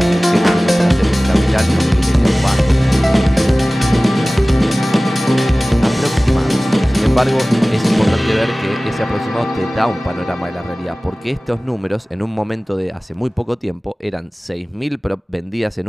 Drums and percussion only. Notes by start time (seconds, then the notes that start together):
0.01 ride, tambourine
0.12 ride, tambourine
0.23 ride, tambourine
0.35 snare, tambourine
0.45 snare, clap, ride, tambourine
0.57 snare, tambourine
0.68 ride, tambourine
0.80 tambourine
0.90 kick, ride, tambourine
1.02 snare, tambourine
1.13 ride, tambourine
1.24 ride, tambourine
1.34 snare, ride, tambourine
1.47 snare, tambourine
1.58 ride, tambourine
1.69 snare, tambourine
1.80 ride, tambourine
1.92 kick, tambourine
2.02 ride, tambourine
2.14 kick, tambourine
2.25 snare, open hi-hat, tambourine
2.37 tambourine
2.47 ride, tambourine
2.59 kick, tambourine
2.70 kick, ride, tambourine
2.81 tambourine
2.92 snare, ride, tambourine
3.04 tambourine
3.14 snare, ride, tambourine
3.26 kick, tambourine
3.37 snare, ride, tambourine
3.49 kick, tambourine
3.59 ride, tambourine
3.71 ride, tambourine
3.81 ride, tambourine
3.93 snare, tambourine
4.04 snare, ride, tambourine
4.15 snare, tambourine
4.26 ride, tambourine
4.37 kick
4.48 kick, ride, tambourine
4.60 snare, tambourine
4.71 ride, tambourine
4.82 ride, tambourine
4.93 snare, ride, tambourine
5.05 snare, tambourine
5.16 ride, tambourine
5.27 snare, tambourine
5.38 ride, tambourine
5.49 kick
5.61 ride, tambourine
5.72 kick, tambourine
5.83 snare, open hi-hat, tambourine
5.94 tambourine
6.05 ride, tambourine
6.17 kick, tambourine
6.28 kick, ride, tambourine
6.39 tambourine
6.50 snare, ride, tambourine
6.61 tambourine
6.72 snare, ride, tambourine
6.84 kick, tambourine
6.95 snare, ride, tambourine
7.06 kick, tambourine
7.17 ride, tambourine
7.29 ride, tambourine
7.39 ride, tambourine
7.51 snare, tambourine
7.62 snare, ride, tambourine
7.74 snare, tambourine
7.84 snare, ride, tambourine
7.90 snare, ride
7.96 snare, ride, tambourine
8.02 snare, ride
8.07 snare, floor tom, crash